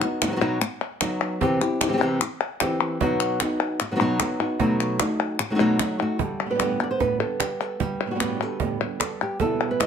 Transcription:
0.01 nylon-string guitar B3 F#4, clap
0.22 nylon-string guitar B3 D#4 F#4, cajon slap, clap
0.27 nylon-string guitar F#3 B3 D#4 F#4
0.32 nylon-string guitar B3 D#4 F#4
0.36 nylon-string guitar F#3 B3 D#4 F#4
0.41 nylon-string guitar B2 F#3 B3 D#4 F#4, cajon slap, clap
0.61 muted nylon-string guitar stroke, cajon slap, clap
0.81 clap
1.00 nylon-string guitar F#3 B3 D#4 F#4, cajon slap, clap
1.21 clap
1.41 nylon-string guitar C3 E3 C4 E4 G4, cajon bass
1.61 nylon-string guitar C4 E4 G4, clap
1.81 nylon-string guitar C4 E4 G4, cajon slap, clap
1.88 nylon-string guitar E3 C4 E4 G4
1.93 nylon-string guitar E3 C4 E4 G4
1.97 nylon-string guitar E3 C4 E4 G4
2.01 nylon-string guitar C3 E3 C4 E4 G4, cajon slap
2.21 muted nylon-string guitar stroke, cajon slap, clap
2.60 nylon-string guitar E3 C4 E4 G4, cajon slap, clap
3.00 nylon-string guitar B2 F#3 B3 D#4 F#4, cajon bass
3.20 clap
3.40 nylon-string guitar B3 D#4 F#4, cajon slap, clap
3.60 clap
3.80 muted nylon-string guitar stroke, cajon slap, clap
3.91 nylon-string guitar F#3 B3 D#4 F#4
3.96 nylon-string guitar F#3 B3 D#4 F#4
4.00 nylon-string guitar B2 F#3 B3 D#4 F#4, clap
4.20 nylon-string guitar F#3 B3 D#4 F#4, cajon slap, clap
4.40 nylon-string guitar B3 D#4 F#4
4.59 nylon-string guitar B2 F#3 A3 D#4 F#4, cajon bass
4.80 clap
4.99 nylon-string guitar A3 D#4 F#4, cajon slap, clap
5.20 clap
5.39 muted nylon-string guitar stroke, cajon slap, clap
5.50 nylon-string guitar F#3 A3 D#4 F#4
5.55 nylon-string guitar F#3 A3 D#4 F#4
5.60 nylon-string guitar B2 F#3 A3 D#4 F#4
5.79 nylon-string guitar F#3 A3 D#4 F#4, cajon slap, clap
5.99 nylon-string guitar A3 D#4 F#4, clap
6.19 nylon-string guitar G3 A4, muted nylon-string guitar stroke, cajon bass
6.45 nylon-string guitar A2 D3 G3 B3 G4
6.50 nylon-string guitar A2 D3 G3 B3 G4 B4
6.54 nylon-string guitar A2 D3 G3 B3 G4
6.58 nylon-string guitar G2 A2 D3 G3 B3 G4 D5, cajon slap, clap
6.79 nylon-string guitar D3 G3 B3 G4 C5
6.83 nylon-string guitar D5
6.91 nylon-string guitar C5
6.99 nylon-string guitar G2 A2 D3 G3 B3 G4 B4, cajon bass, cajon slap
7.20 nylon-string guitar D3 G3 B3 G4 A4
7.39 nylon-string guitar G4, muted nylon-string guitar stroke, cajon slap, clap
7.61 nylon-string guitar A4, clap
7.80 nylon-string guitar G3 G4, muted nylon-string guitar stroke, cajon bass
8.06 nylon-string guitar A2 D3 G3 B3 G4
8.10 nylon-string guitar A2 D3 G3 B3 F#4 G4
8.15 nylon-string guitar A2 D3 G3 B3 G4
8.19 nylon-string guitar G2 A2 D3 G3 B3 G4, cajon slap, clap
8.40 nylon-string guitar D3 G3 B3 G4 A4
8.60 nylon-string guitar G2 A2 D3 G3 B3 G4, cajon bass
8.80 nylon-string guitar D3 G3 B3
9.00 nylon-string guitar A4 D5, muted nylon-string guitar stroke, cajon slap, clap
9.21 nylon-string guitar G4, clap
9.40 nylon-string guitar E2 B2 E3 G3 B3 E4 A4, cajon bass
9.71 nylon-string guitar B4
9.80 nylon-string guitar G3 B3 E4 D#5, cajon slap, clap

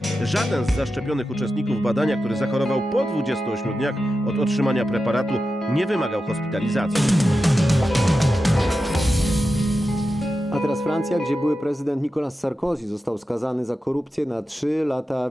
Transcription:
Already playing: fingered electric bass G#2, clean electric guitar D#3 F#3 B3
0.03 clean electric guitar F#4, closed hi-hat
0.36 clean electric guitar B3, closed hi-hat
0.68 clean electric guitar F#4, kick, closed hi-hat
1.01 clean electric guitar C#3
1.34 clean electric guitar G#3
1.67 clean electric guitar G#3
2.00 clean electric guitar E4
2.33 clean electric guitar C#4
2.66 clean electric guitar G#4
2.99 clean electric guitar E4
3.32 clean electric guitar G#4
3.65 clean electric guitar C#3
3.97 clean electric guitar G#3
4.30 clean electric guitar G#3
4.63 clean electric guitar E4
4.95 clean electric guitar C#4
5.28 clean electric guitar G#4
5.61 clean electric guitar E4
5.94 clean electric guitar G#4
6.27 clean electric guitar E3
6.60 clean electric guitar G#3
6.93 clean electric guitar G#3
7.26 clean electric guitar G#4
7.58 clean electric guitar C#4
7.91 clean electric guitar B4
8.24 clean electric guitar G#4
8.56 clean electric guitar B4
8.90 clean electric guitar E3
9.22 clean electric guitar G#3
9.55 clean electric guitar G#3
9.88 clean electric guitar G#4
10.21 clean electric guitar C#4
10.55 clean electric guitar B4
10.88 clean electric guitar G#4
11.20 clean electric guitar B4

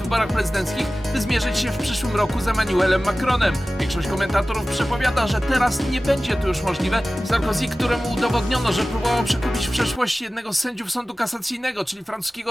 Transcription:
Already playing: electric grand piano D#3 D#4 F#4 A#4 D#5
0.04 analog synth bass A#1, closed hi-hat, high tom
0.17 electric grand piano G#3 D#4 F#4 A#4 F#5, closed hi-hat
0.29 analog synth bass G#1, electric grand piano G#3 D#4 G#4 B4 D#5, kick, closed hi-hat, tambourine
0.42 closed hi-hat, tambourine
0.54 analog synth bass G#1, closed hi-hat, tambourine
0.67 electric grand piano G#3 D#4 G#4 B4 D#5, closed hi-hat, tambourine
0.79 analog synth bass G#1, kick, snare, closed hi-hat, tambourine
0.92 closed hi-hat, tambourine
1.04 analog synth bass G#1, electric grand piano G#3 D#4 G#4 B4 D#5, closed hi-hat, tambourine
1.17 closed hi-hat, high tom, tambourine
1.29 analog synth bass G#1, kick, closed hi-hat, tambourine
1.42 electric grand piano G#3 D#4 G#4 B4 D#5, closed hi-hat, tambourine
1.54 analog synth bass G#1, closed hi-hat, high tom, tambourine
1.67 analog synth bass G#1, electric grand piano G#3 D#4 G#4 B4 D#5, closed hi-hat, tambourine
1.79 analog synth bass G#1, kick, snare, closed hi-hat, tambourine
1.92 closed hi-hat, tambourine
2.04 analog synth bass G#1, electric grand piano D#4 G#4 B4 D#5, closed hi-hat, high tom, tambourine
2.17 closed hi-hat, tambourine
2.29 analog synth bass F#1, electric grand piano F#3 C#4 F#4 A#4 C#5, kick, closed hi-hat, tambourine
2.42 closed hi-hat, tambourine
2.54 analog synth bass F#1, closed hi-hat, tambourine
2.67 electric grand piano F#3 C#4 F#4 A#4 C#5, closed hi-hat, tambourine
2.80 analog synth bass A#1, kick, snare, closed hi-hat, tambourine
2.92 closed hi-hat, tambourine
3.04 analog synth bass A#1, electric grand piano F#3 C#4 F#4 A#4 C#5, closed hi-hat, tambourine
3.17 closed hi-hat, high tom, tambourine
3.29 analog synth bass F#1, kick, closed hi-hat, tambourine
3.42 electric grand piano F#3 C#4 F#4 A#4 C#5, closed hi-hat, high tom, tambourine
3.54 analog synth bass F#1, closed hi-hat, tambourine
3.67 analog synth bass F#1, electric grand piano F#3 C#4 F#4 A#4 C#5, closed hi-hat, tambourine
3.80 analog synth bass C#2, kick, snare, closed hi-hat, tambourine
3.92 closed hi-hat, tambourine
4.04 analog synth bass C#2, electric grand piano C#3 C#4 F#4 A#4 C#5, closed hi-hat, high tom, tambourine
4.17 closed hi-hat, tambourine
4.29 analog synth bass C#2, electric grand piano C#3 C#4 E4 G#4 C#5, kick, closed hi-hat, tambourine
4.42 closed hi-hat, tambourine
4.55 analog synth bass C#2, closed hi-hat, tambourine
4.67 electric grand piano C#3 C#4 E4 G#4 C#5, closed hi-hat, tambourine
4.80 analog synth bass C#2, kick, snare, closed hi-hat, tambourine
4.92 closed hi-hat, tambourine
5.04 analog synth bass C#2, electric grand piano C#3 C#4 E4 G#4 C#5, closed hi-hat, tambourine
5.17 closed hi-hat, high tom, tambourine
5.30 analog synth bass C#2, kick, closed hi-hat, tambourine
5.42 electric grand piano C#3 C#4 E4 G#4 C#5, closed hi-hat, tambourine
5.55 analog synth bass C#2, closed hi-hat, high tom, tambourine
5.67 analog synth bass C#2, electric grand piano C#3 C#4 E4 G#4 C#5, closed hi-hat, tambourine
5.80 analog synth bass C#2, kick, snare, closed hi-hat, tambourine
5.92 closed hi-hat, tambourine
6.04 analog synth bass C#2, electric grand piano C#4 E4 G#4 C#5, closed hi-hat, high tom, tambourine
6.17 closed hi-hat, tambourine
6.30 analog synth bass D#2, electric grand piano D#3 D#4 F#4 A#4 D#5, kick, closed hi-hat, tambourine
6.42 closed hi-hat, tambourine
6.55 analog synth bass D#2, closed hi-hat, tambourine
6.67 electric grand piano D#3 D#4 F#4 A#4 D#5, closed hi-hat, tambourine
6.80 analog synth bass F#2, kick, snare, closed hi-hat, tambourine
6.92 closed hi-hat, tambourine
7.05 analog synth bass F#2, electric grand piano D#3 D#4 F#4 A#4 D#5, closed hi-hat, tambourine
7.17 closed hi-hat, high tom, tambourine
7.30 analog synth bass D#2, kick, closed hi-hat, tambourine
7.42 electric grand piano D#3 D#4 F#4 A#4 D#5, snare, closed hi-hat, high tom, tambourine
7.55 analog synth bass D#2, closed hi-hat, tambourine
7.67 analog synth bass D#2, closed hi-hat, tambourine
7.80 analog synth bass A#1, electric grand piano D#3 D#4 F#4 A#4 D#5, kick, snare, closed hi-hat, tambourine
7.92 kick, snare, closed hi-hat, tambourine
8.05 analog synth bass A#1, closed hi-hat, high tom, tambourine
8.17 electric grand piano B2 D#4 F#4 A#4 F#5, snare, closed hi-hat, tambourine
8.30 analog synth bass B1, electric grand piano B2 B3 D#4 F#4 G#4, kick, closed hi-hat, crash, tambourine
8.42 closed hi-hat, tambourine
8.55 analog synth bass B1, open hi-hat, tambourine
8.67 electric grand piano B2 B3 D#4 F#4 G#4, closed hi-hat, tambourine
8.80 analog synth bass B1, kick, snare, clap, closed hi-hat, tambourine
8.92 closed hi-hat, tambourine
9.05 analog synth bass B1, electric grand piano B2 B3 D#4 F#4 G#4, open hi-hat, tambourine
9.17 closed hi-hat, high tom, tambourine
9.30 analog synth bass B1, kick, closed hi-hat, tambourine
9.42 electric grand piano B2 B3 D#4 F#4 G#4, closed hi-hat, tambourine
9.54 analog synth bass B1, open hi-hat, high tom, tambourine
9.67 analog synth bass B1, closed hi-hat, tambourine
9.80 analog synth bass B1, electric grand piano B2 B3 D#4 F#4 G#4, kick, snare, clap, closed hi-hat, tambourine
9.92 closed hi-hat, tambourine

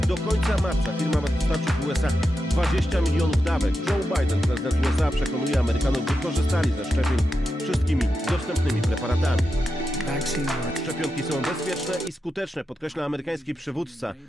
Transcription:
Already playing: string machine C4 G4 B4 E5
0.03 kick, closed hi-hat
0.17 kalimba E4, finger snap, closed hi-hat
0.30 analog synth bass C2, kalimba E3, closed hi-hat
0.44 kalimba A3, clap, closed hi-hat
0.58 kick, closed hi-hat
0.72 analog synth bass G1, kalimba A3, closed hi-hat
0.86 kalimba A3, finger snap
0.99 kalimba E3, closed hi-hat
1.13 analog synth bass C2, kalimba A3, kick, closed hi-hat
1.27 finger snap, closed hi-hat
1.41 analog synth bass G1, kalimba E4, closed hi-hat
1.54 kalimba E3, finger snap, closed hi-hat
1.68 kick, clap, closed hi-hat
1.82 closed hi-hat
1.96 analog synth bass C2, kalimba A3, finger snap, closed hi-hat, shaker
2.09 analog synth bass E2, kalimba A3, closed hi-hat, shaker
2.23 kalimba E3, finger snap, kick, closed hi-hat
2.37 kalimba A3, closed hi-hat
2.51 analog synth bass C2, closed hi-hat
2.64 kalimba C4, finger snap, clap, closed hi-hat
2.78 kalimba D4, kick
2.92 analog synth bass C2, kalimba A4, finger snap, closed hi-hat
3.06 analog synth bass E2, closed hi-hat
3.19 kalimba G3, closed hi-hat
3.33 analog synth bass D2, string machine D3 F#4 E5, kalimba D4, kick, closed hi-hat
3.47 kalimba A3, finger snap, closed hi-hat
3.61 analog synth bass A1, kalimba D4, closed hi-hat
3.74 closed hi-hat
3.88 kalimba A4, finger snap, kick, clap, closed hi-hat
4.02 kalimba A3, closed hi-hat
4.16 analog synth bass D2, kalimba D4, finger snap, closed hi-hat, shaker
4.29 analog synth bass F#2, kalimba D5, closed hi-hat, shaker
4.43 kalimba D4, kick, closed hi-hat
4.57 kalimba D4, finger snap, closed hi-hat
4.71 analog synth bass D2, kalimba A3, closed hi-hat
4.85 kalimba D4, finger snap, clap, closed hi-hat
4.98 kick, closed hi-hat
5.12 analog synth bass D1, kalimba A4, closed hi-hat
5.26 kalimba A3, finger snap, closed hi-hat
5.40 kalimba D4
5.47 closed hi-hat
5.53 analog synth bass D2, kalimba D5, finger snap, kick, closed hi-hat
5.67 kalimba D4, closed hi-hat
5.81 analog synth bass A1, kalimba D4, closed hi-hat
5.95 kalimba A3, finger snap, closed hi-hat
6.08 kick, clap, closed hi-hat
6.22 finger snap, closed hi-hat
6.36 analog synth bass D2, kalimba A4, closed hi-hat, shaker
6.50 analog synth bass F#2, kalimba A3, closed hi-hat, shaker
6.63 kalimba D4, finger snap, kick, closed hi-hat
6.77 kalimba D5
6.84 closed hi-hat
6.91 analog synth bass D2, kalimba D4, finger snap, closed hi-hat
7.05 kalimba D4, clap, closed hi-hat
7.18 kalimba A3, kick, closed hi-hat
7.32 analog synth bass D1, kalimba D4, finger snap, closed hi-hat
7.46 closed hi-hat
7.60 kalimba A4, closed hi-hat
7.74 analog synth bass E2, string machine E3 D4 G4 A4 F#5, kalimba B3, kick, closed hi-hat
7.87 kalimba E4, closed hi-hat
8.01 analog synth bass B1, kalimba E5, finger snap, closed hi-hat
8.15 kalimba E4, closed hi-hat
8.19 closed hi-hat
8.24 closed hi-hat
8.29 finger snap, kick, clap, closed hi-hat
8.42 kalimba B3, closed hi-hat
8.56 analog synth bass E2, kalimba E4, closed hi-hat, shaker
8.70 analog synth bass A2, finger snap, shaker
8.84 kalimba B4, kick, closed hi-hat
8.97 kalimba B3, finger snap, closed hi-hat
9.11 analog synth bass E2, kalimba E4
9.25 kalimba E5, closed hi-hat
9.39 kalimba E4, finger snap, kick, closed hi-hat
9.52 analog synth bass E1, kalimba E4, closed hi-hat
9.66 kalimba B3, finger snap, closed hi-hat
9.80 kalimba E4
9.87 closed hi-hat
9.94 closed hi-hat
10.01 finger snap
10.07 kalimba B4, closed hi-hat
10.21 kalimba B3, closed hi-hat
10.26 closed hi-hat
10.30 closed hi-hat
10.35 kalimba E4, finger snap, closed hi-hat
10.40 closed hi-hat
10.44 closed hi-hat
10.49 kalimba E5, clap, closed hi-hat
10.63 kalimba E4, closed hi-hat
10.76 kalimba E4, finger snap, closed hi-hat, shaker
10.90 kalimba B3, shaker
11.04 kalimba E4, finger snap, closed hi-hat
11.18 closed hi-hat
11.31 kalimba E4, closed hi-hat
11.45 kalimba E4, finger snap, clap, closed hi-hat
11.59 kalimba A4, closed hi-hat
11.62 closed hi-hat
11.66 closed hi-hat
11.69 kalimba B4, finger snap, closed hi-hat
11.73 closed hi-hat
11.76 closed hi-hat
11.80 closed hi-hat
11.83 closed hi-hat
11.86 kalimba B4, closed hi-hat
11.93 closed hi-hat
12.00 kalimba G4, closed hi-hat

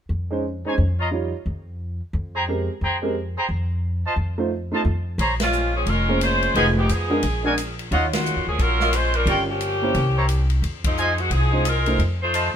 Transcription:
0.09 upright bass F2
0.30 upright piano G#3 C#4 D#4 C5
0.65 upright piano G#3 C#4 D#4 C5, trumpet section D#4 C5 C#5 G#5
0.78 upright bass F2
0.99 trumpet section F4 C#5 D#5 A#5
1.11 upright piano G3 D#4 F4 C#5
1.46 upright bass F2
2.13 upright bass F2
2.34 trumpet section G#4 C5 G5 A#5
2.48 upright piano G#3 C4 G4 A#4
2.81 upright bass F2, trumpet section G#4 C5 G5 A#5
3.02 upright piano G#3 C4 G4 A#4
3.37 trumpet section G#4 C5 G5 A#5
3.49 upright bass F2
4.06 trumpet section F4 C5 D#5 A5
4.16 upright bass F2
4.38 upright piano A3 D#4 F4 C5
4.72 upright piano A3 D#4 F4 A4, trumpet section F4 C5 D#5 A5
4.85 upright bass F2
5.18 upright bass A#1, trumpet section G#4 C5 C#5 A#5, ride
5.40 saxophone section G#3 C4 C#4 F4, snare, ride
5.53 hi-hat pedal
5.76 saxophone section F3 C4 C#4 G#4
5.86 upright bass F1, saxophone section G#3 C#4 F4 A#4, ride
6.08 upright piano A#3 C#4 G#4 C5
6.21 saxophone section G#3 C#4 F4 C5, hi-hat pedal, ride
6.43 ride
6.54 upright bass F1, saxophone section F3 B3 D#4 G#4, upright piano G#3 D#4 F4 B4, trumpet section F4 B4 D#5 G#5, ride
6.79 saxophone section D#3 G#3 B3 G4
6.89 upright bass F2, saxophone section F3 B3 D#4 G#4, hi-hat pedal, ride
7.10 upright piano G#3 D4 F#4 A#4
7.23 upright bass A#1, ride
7.43 upright piano G#3 D4 F#4 A#4, trumpet section F#4 A#4 D5 G#5
7.58 hi-hat pedal, ride
7.79 ride
7.91 upright bass D#2, upright piano F#3 D#4 C#5 F5, trumpet section F4 C#5 D#5 F#5, ride
8.13 saxophone section C#3 A#3 F4 F#4, snare, ride
8.26 hi-hat pedal
8.36 upright bass F2
8.47 upright bass D2, saxophone section F3 A#3 C#4 G#4
8.59 upright bass A#1, saxophone section F#3 C#4 F4 A#4, ride
8.80 trumpet section F4 C#5 D#5 F5, snare
8.93 saxophone section G#3 C#4 F4 C5, hi-hat pedal, ride
9.14 saxophone section G3 C#4 F4 A#4, ride
9.26 upright bass G1, upright piano G3 C#4 F4 A#4, trumpet section F4 A#4 C#5 G5, ride
9.50 saxophone section F3 A#3 C#4 G4
9.61 hi-hat pedal, ride
9.82 upright piano A#3 C#4 E4 C5
9.94 upright bass C2, ride
10.16 trumpet section E4 C5 C#5 A#5
10.29 hi-hat pedal, ride
10.50 ride
10.62 upright bass F2, ride
10.84 saxophone section F3 G#3 C4 D#4, kick, ride
10.98 trumpet section F4 C5 D#5 G#5, hi-hat pedal
11.18 saxophone section D#3 G#3 C4 F#4, ride
11.30 upright bass C2, saxophone section F3 C4 D#4 G#4, ride
11.52 upright piano G#3 D#4 F4 C5
11.65 saxophone section G#3 D#4 F4 A#4, hi-hat pedal, ride
11.86 upright piano A3 D#4 F4 C5, ride
11.98 upright bass F2, ride
12.22 saxophone section A3 D#4 F4 C5
12.33 trumpet section F4 C5 D#5 A5, hi-hat pedal, ride

